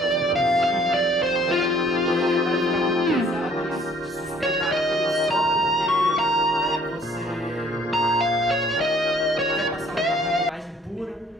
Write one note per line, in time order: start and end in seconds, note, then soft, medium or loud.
0.00 3.49 F3 medium
0.00 3.49 C4 medium
0.00 3.49 D#4 medium
0.00 3.49 G4 medium
0.00 3.49 A4 medium
0.00 0.31 D5 medium
0.36 0.62 F5 medium
0.64 0.91 F5 medium
0.94 1.20 D5 medium
1.23 1.49 C5 medium
1.51 3.20 F4 medium
3.50 6.98 D#3 medium
3.50 6.97 C#4 medium
3.50 6.98 F4 medium
3.50 6.97 G4 medium
3.50 6.98 A#4 medium
4.43 4.69 C#5 medium
4.72 5.27 D#5 medium
5.31 5.85 A#5 medium
5.89 6.15 C#6 medium
6.19 6.73 A#5 loud
7.02 8.75 A#2 medium
7.02 8.75 D4 medium
7.02 8.75 F4 medium
7.02 8.76 G#4 medium
7.02 8.75 C5 medium
7.93 8.20 A#5 medium
8.21 8.48 F5 medium
8.51 8.78 C#5 medium
8.76 10.49 D#3 medium
8.76 10.49 C#4 medium
8.76 10.49 F4 medium
8.76 10.49 G4 medium
8.76 10.49 A#4 medium
8.81 9.36 D#5 medium
9.39 9.66 C#5 medium
9.98 10.49 F5 medium